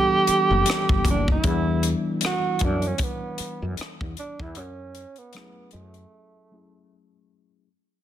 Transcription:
Already playing: tine electric piano E3 G3 B3 D4 F#4 A4, tenor saxophone G4
0.27 muted fretless electric bass stroke, closed hi-hat
0.50 fretless electric bass F#1
0.66 cross-stick, closed hi-hat
0.89 fretless electric bass G1, kick
1.05 fretless electric bass F#1, kick, closed hi-hat
1.10 tenor saxophone D4
1.28 tenor saxophone E4, kick
1.44 fretless electric bass E2, tine electric piano E3 G3 B3 D4 E4, kick, closed hi-hat
1.83 closed hi-hat
2.21 cross-stick, closed hi-hat
2.26 tenor saxophone F#4
2.59 fretless electric bass F#2, kick, closed hi-hat
2.65 tenor saxophone D4
2.82 closed hi-hat
2.87 tenor saxophone C#4
2.98 kick, closed hi-hat
3.03 tenor saxophone B3
3.38 muted fretless electric bass stroke, closed hi-hat
3.62 fretless electric bass F#2
3.77 muted fretless electric bass stroke, cross-stick, closed hi-hat
4.01 fretless electric bass E2, kick
4.17 tenor saxophone D4, closed hi-hat
4.40 fretless electric bass E2, tenor saxophone E4, kick
4.55 fretless electric bass F#2, tenor saxophone C#4, closed hi-hat
4.95 closed hi-hat
5.16 tenor saxophone B3, closed hi-hat
5.33 tine electric piano F#3 A3 C#4 E4, cross-stick, closed hi-hat
5.37 tine electric piano G#4
5.71 fretless electric bass F#2, tenor saxophone A3, closed hi-hat
5.94 closed hi-hat
6.51 tine electric piano F#3 A3 C#4 E4 G#4

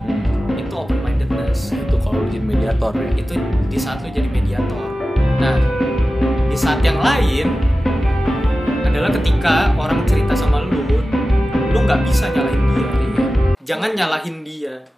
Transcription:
0.07 upright bass G#1, grand piano E5, snare, closed hi-hat
0.24 upright bass G1, grand piano G2, kick, closed hi-hat
0.48 upright bass A#1, grand piano C#4 E4 A#4 C5, snare, closed hi-hat
0.66 upright bass G1, closed hi-hat
0.90 grand piano C#4 E4 A#4 C5, kick, snare, closed hi-hat
1.07 upright bass C2, kick, closed hi-hat
1.30 upright bass A#1, grand piano C#4 E4 A#4 C#5, snare, closed hi-hat
1.47 upright bass G1, grand piano C5, kick, closed hi-hat
1.72 upright bass F#1, grand piano C#5, snare, closed hi-hat
1.88 upright bass F1, kick, closed hi-hat
2.12 upright bass G1, grand piano E4 F4 G4 A4, snare, closed hi-hat
2.29 upright bass C2, closed hi-hat
2.53 grand piano E4 F4 G4 C5, kick, snare, closed hi-hat
2.71 upright bass A1, kick, closed hi-hat
2.95 grand piano E4 F4 G4 C5, snare, closed hi-hat
3.11 upright bass A1, kick, closed hi-hat
3.36 upright bass G#1, grand piano E4 F4 G4 A4, snare, closed hi-hat
3.52 upright bass G1, grand piano G2, kick, closed hi-hat
3.77 upright bass B1, grand piano G5, snare, closed hi-hat
3.93 upright bass A1, grand piano F5, closed hi-hat
4.17 grand piano D5, kick, snare, closed hi-hat
4.34 upright bass G1, grand piano G2, kick, closed hi-hat
4.58 grand piano E4 F4 A4 B4, snare, closed hi-hat
4.75 saxophone section B3 D4 G4
5.00 grand piano E4 F4 A4 D5
5.16 upright bass C2, grand piano C3, saxophone section E4 G4 C5, kick, crash
5.39 grand piano G3 C4 E4 G4 C5, snare, clap, ride bell
5.56 upright bass G1, saxophone section E4 G4 B4, kick, ride bell
5.81 grand piano G3 C4 E4 G4 C5, snare, clap, ride bell
5.98 upright bass B1, saxophone section C4 E4 G4, kick, ride bell
6.21 grand piano G3 C4 E4 G4 C5, snare, clap, ride bell
6.38 upright bass C2, kick, ride bell
6.63 upright bass D2, grand piano G3 C4 E4 G4 A4, snare, clap, ride bell
6.79 upright bass C#2, grand piano C#3, saxophone section E4 G4, kick, ride bell
7.04 grand piano A3 C#4 E4 G4 A4, snare, clap, ride bell
7.20 upright bass E1, saxophone section E4 A4, kick, ride bell
7.45 grand piano A3 C#4 E4 G4 B4, snare, clap, ride bell
7.62 upright bass E1, kick, ride bell
7.85 grand piano A3 C#4 E4 G4 B4, snare, clap, ride bell
8.02 upright bass F1, saxophone section G4, kick, ride bell
8.26 upright bass D#2, grand piano A3 C#4 E4 G4 A4, saxophone section A4, snare, clap, ride bell
8.44 upright bass D2, grand piano D3, saxophone section F4 A4 C5, kick, ride bell
8.67 grand piano A3 D4 F4 A4 D5, snare, clap, ride bell
8.84 upright bass C2, saxophone section D4 F4 B4, kick, ride bell
9.08 upright bass B1, grand piano A3 D4 F4 A4 D5, snare, clap, ride bell
9.26 upright bass A1, saxophone section D4 G4, kick, ride bell
9.49 grand piano A3 D4 F4 A4 D5, snare, clap, ride bell
9.66 upright bass C2, kick, ride bell
9.90 upright bass G#1, grand piano A3 D4 F4 A4 B4, snare, clap, ride bell
10.07 upright bass G1, grand piano G2, saxophone section B3 D4 G4, kick, ride bell
10.30 grand piano G3 B3 D4 G4 B4, snare, clap, ride bell
10.48 upright bass D2, saxophone section D4 A4, kick, ride bell
10.72 grand piano G3 B3 D4 G4 A4, snare, clap, ride bell
10.89 upright bass D2, kick, ride bell
11.13 grand piano G3 B3 D4 G4 B4, snare, clap, ride bell
11.29 upright bass B1, saxophone section G4, kick, ride bell
11.53 upright bass C#2, grand piano G3 B3 D4 G4 B4, saxophone section E4 G4 C5, snare, clap, ride bell
11.71 upright bass C2, grand piano C3, kick, ride bell
11.94 grand piano G3 C4 E4 G4 C5, snare, clap, ride bell
12.12 upright bass G1, saxophone section E4 G4 B4, kick, ride bell
12.36 grand piano G3 C4 E4 G4 C5, snare, clap, ride bell
12.53 upright bass C2, grand piano C3, saxophone section A#3 E4 G4, kick, ride bell
12.76 grand piano A#3 C4 E4 G4 A#4, snare, clap, ride bell
12.93 upright bass A#1, kick, ride bell
13.17 upright bass F#1, grand piano A#3 C4 E4 G4 C5, snare, clap, ride bell
13.34 upright bass F1, saxophone section C4 G4, kick, ride bell

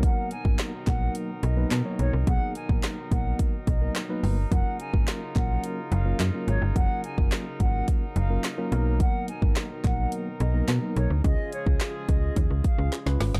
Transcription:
Already playing: brass ensemble B2 D#3 F#3 D#4 A#4, tine electric piano F#3 A#3 B3 D#4 A#4
0.03 flute F#5, kick, closed hi-hat
0.31 flute G#5, closed hi-hat
0.45 fm bass G#1, tine electric piano F#3 A#3 B3 D#4 A#4, kick
0.59 snare, clap, closed hi-hat
0.87 fm bass A#1, tine electric piano F#3 A#3 B3 D#4 A#4, flute F#5, kick, clap, closed hi-hat
1.15 closed hi-hat
1.43 fm bass B1, flute D#5, closed hi-hat
1.57 tine electric piano F#3 A#3 B3 D#4 B4
1.71 fm bass B2, snare, clap, closed hi-hat
1.85 tine electric piano F#3 A#3 B3 D#4 C#5
1.99 fm bass B1, flute C#5, closed hi-hat
2.13 fm bass C2
2.27 fm bass B1, tine electric piano F#3 A#3 B3 D#4 G#4, flute F#5, kick, closed hi-hat
2.55 flute G#5, closed hi-hat
2.69 fm bass A#1, tine electric piano F#3 A#3 B3 D#4 A#4, kick
2.83 snare, clap, closed hi-hat
3.11 fm bass A#1, tine electric piano F#3 A#3 B3 D#4 A#4, flute F#5, kick, closed hi-hat
3.39 kick, closed hi-hat
3.67 fm bass B1, flute D#5, kick, closed hi-hat
3.81 tine electric piano F#3 A#3 B3 D#4 A#4
3.95 snare, clap, closed hi-hat
4.09 tine electric piano F#3 A#3 B3 D#4 B4
4.23 fm bass G1, open hi-hat
4.51 fm bass F#1, brass ensemble C#3 F4, tine electric piano F#3 A#3 C#4 F4 A#4, flute F#5, kick, closed hi-hat
4.80 flute G#5, closed hi-hat
4.93 fm bass G#1, tine electric piano F#3 A#3 C#4 F4 A#4, kick
5.07 snare, clap, closed hi-hat
5.35 fm bass A#1, tine electric piano F#3 A#3 C#4 F4 A#4, flute F#5, kick, clap, closed hi-hat
5.64 closed hi-hat
5.92 fm bass F#1, flute F5, closed hi-hat
6.06 tine electric piano F#3 A#3 C#4 F4 A#4
6.20 fm bass F#2, snare, clap, closed hi-hat
6.34 tine electric piano F#3 A#3 C#4 F4 A#4
6.48 fm bass G#1, flute C#5, closed hi-hat
6.62 fm bass G1
6.76 fm bass F#1, tine electric piano F#3 A#3 C#4 F4 A#4, flute F#5, kick, closed hi-hat
7.04 flute G#5, closed hi-hat
7.18 fm bass F#1, tine electric piano F#3 A#3 C#4 F4 A#4, kick
7.32 snare, clap, closed hi-hat
7.60 fm bass G#1, tine electric piano F#3 A#3 C#4 F4 A#4, flute F#5, kick, closed hi-hat
7.88 kick, closed hi-hat
8.16 fm bass F#1, flute F5, closed hi-hat
8.30 tine electric piano F#3 A#3 C#4 F4 A#4
8.44 snare, clap, closed hi-hat
8.58 tine electric piano F#3 A#3 C#4 F4 A#4
8.72 fm bass B1, brass ensemble B2 D#3, tine electric piano F#3 A#3 B3 D#4 A#4, closed hi-hat
9.00 flute F#5, kick, closed hi-hat
9.28 flute G#5, closed hi-hat
9.42 fm bass G#1, tine electric piano F#3 A#3 B3 D#4 A#4, kick
9.56 snare, clap, closed hi-hat
9.84 fm bass A#1, tine electric piano F#3 A#3 B3 D#4 A#4, flute F#5, kick, clap, closed hi-hat
10.12 closed hi-hat
10.40 fm bass B1, flute D#5, closed hi-hat
10.54 tine electric piano F#3 A#3 B3 D#4 A#4
10.68 fm bass B2, snare, clap, closed hi-hat
10.82 tine electric piano F#3 A#3 B3 D#4 A#4
10.96 fm bass B1, flute C#5, closed hi-hat
11.10 fm bass D2
11.24 fm bass C#2, brass ensemble C#3 F3 G#3 F4 G#4, tine electric piano C#4 F4 G#4, flute D#5, kick, closed hi-hat
11.52 flute C#5, closed hi-hat
11.66 fm bass C#2, tine electric piano C#4 F4 G#4, kick
11.80 snare, clap, closed hi-hat
12.08 fm bass C#2, tine electric piano C#4 F4 G#4, flute D#5, kick, closed hi-hat
12.36 fm bass D#2, kick, closed hi-hat
12.50 fm bass C#2
12.64 flute F5, kick, closed hi-hat
12.78 fm bass C#2, tine electric piano C#4 F4 G#4
12.92 snare, clap, closed hi-hat
13.06 fm bass C#2, tine electric piano C#4 F4 B4, snare
13.20 fm bass G#1, snare, open hi-hat
13.34 fm bass G1, snare

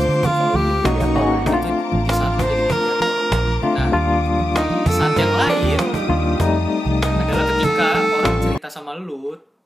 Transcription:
Already playing: tine electric piano A3 C4 D4 F4, tenor saxophone C5, string section C5 F5 A5 D6
0.08 fingered electric bass D3, cajon slap
0.23 tenor saxophone F4, cajon bass, cajon slap, muted conga, high conga, low conga
0.53 fingered electric bass D2, tenor saxophone G4, cajon slap, high conga
0.70 cajon slap
0.84 fingered electric bass B1, tine electric piano A#3 C#4 D#4 F#4, string section B3 D#5 A#5 C#6, clean electric guitar C#4 A#4, tenor saxophone D#4, cajon slap, muted conga, high conga
1.00 cajon bass, muted conga, high conga
1.15 fingered electric bass G#1, tine electric piano A#3 C#4 D#4 F#4, clean electric guitar B3 G#4, cajon slap, low conga
1.31 clean electric guitar A#3 F#4, cajon slap
1.46 fingered electric bass A#1, tine electric piano A3 C4 D4 D#4, string section C5 A5 A#5 D6, cajon bass
1.53 tine electric piano F4
1.62 muted conga
1.78 cajon slap
1.92 fingered electric bass A1, cajon slap, high conga
2.07 tenor saxophone F4, cajon slap, muted conga
2.23 high conga
2.39 tenor saxophone C5, cajon bass, cajon slap, low conga
2.55 cajon slap
2.70 tenor saxophone A#4, cajon bass, cajon slap, high conga, low conga
2.85 cajon slap
3.00 tenor saxophone A#4, cajon slap, high conga
3.16 cajon slap
3.31 fingered electric bass A#1, cajon slap, high conga
3.47 high conga
3.61 tine electric piano A3 C4 D4 F4, cajon slap, low conga
3.77 fingered electric bass C2, cajon slap
3.92 fingered electric bass D#2, tine electric piano G3 A#3 D4 F4, string section G4 F5 D#6, cajon slap, muted conga
4.08 cajon slap, muted conga
4.25 cajon slap
4.39 cajon slap, high conga
4.54 tenor saxophone D#4, cajon slap, muted conga
4.70 cajon slap, muted conga, high conga
4.86 fingered electric bass F2, tenor saxophone A4, cajon bass, cajon slap, low conga
5.01 fingered electric bass D#3, cajon slap
5.16 fingered electric bass G2, clean electric guitar D#4 C5, tenor saxophone A#4, cajon bass, cajon slap, muted conga, high conga, low conga
5.32 clean electric guitar D4 A#4, cajon slap
5.47 clean electric guitar C4 A4, tenor saxophone D4, cajon slap, high conga
5.63 fingered electric bass D#2, clean electric guitar A#3 G4, cajon slap
5.78 clean electric guitar A3 F4, cajon slap, muted conga, high conga
5.93 clean electric guitar G3 D#4, cajon bass, high conga
6.08 fingered electric bass D#2, tine electric piano G3 A#3 D4 F4, low conga
6.24 cajon slap
6.40 fingered electric bass F2, tine electric piano G3 A3 C4 D#4, string section A5, cajon bass
6.55 muted conga
6.72 cajon slap
6.85 fingered electric bass C2, cajon slap, high conga
7.02 tenor saxophone D#4, cajon slap
7.16 muted conga, high conga
7.32 tenor saxophone A#4, cajon bass, cajon slap, low conga
7.48 cajon slap
7.63 tenor saxophone A4, cajon bass, cajon slap, muted conga, high conga, low conga
7.78 cajon slap, muted conga
7.93 tenor saxophone A4, cajon slap, high conga
8.09 cajon slap
8.23 fingered electric bass A1, tine electric piano G3 C4 C#4 F4, string section C#6, cajon slap, muted conga, high conga
8.41 muted conga, high conga
8.55 tine electric piano G3

